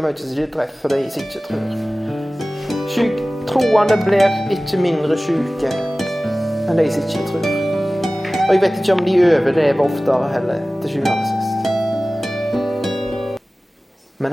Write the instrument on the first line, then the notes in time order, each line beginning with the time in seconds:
steel-string acoustic guitar
0.90 E5
1.19 D5
1.50 A2
2.08 D3
2.39 G4 C#5
2.69 D4 B4
3.00 B3
3.61 D5
3.87 A2 F#5
4.20 G5
4.46 D3
4.77 G4
5.07 D4
5.37 B3
5.71 E5
5.99 D5
6.24 A2
6.85 E3
7.15 G4 C#5
7.43 D4 D5
7.73 G3
8.04 F#5
8.34 G5
8.62 A2
9.23 E3
9.53 G4
9.83 D4
10.13 G3
11.02 A2 G5
11.65 E5
11.92 D4
12.23 D5
12.53 B3 D4 G4
12.84 C#5
13.12 G4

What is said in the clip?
mye som de treffer de som ikke tror. Syk, troende blir ikke mindre syke enn de som ikke tror. Og jeg vet ikke om de overlever oftere heller, til sjuende og sist. Men